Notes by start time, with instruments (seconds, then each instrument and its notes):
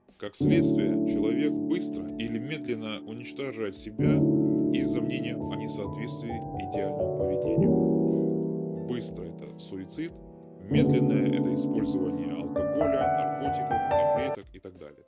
0.40 upright piano D3 F#3
0.47 upright piano A3 C#4
0.53 upright piano E4
3.99 upright piano D3 F#3
4.05 upright piano A3 C#4
4.12 upright piano D#4
4.18 upright piano E4
5.40 upright piano A5
5.85 upright piano B5
6.29 upright piano G5
6.54 upright piano F#5
6.74 upright piano A4 D5 F#5
6.99 upright piano F#4 C#5 E5
7.19 upright piano F#4 B4 D5
7.45 upright piano E4 A4
7.57 upright piano E3 G3
7.64 upright piano A#3 C#4
7.70 upright piano F#4
10.71 upright piano D3 A3
10.77 upright piano C#3 B3
10.84 upright piano F#4
12.56 upright piano D5
12.81 upright piano E5
13.01 upright piano F#5
13.45 upright piano F#5
13.71 upright piano G5
13.91 vibraphone D5, upright piano A5
14.16 upright piano A4 D5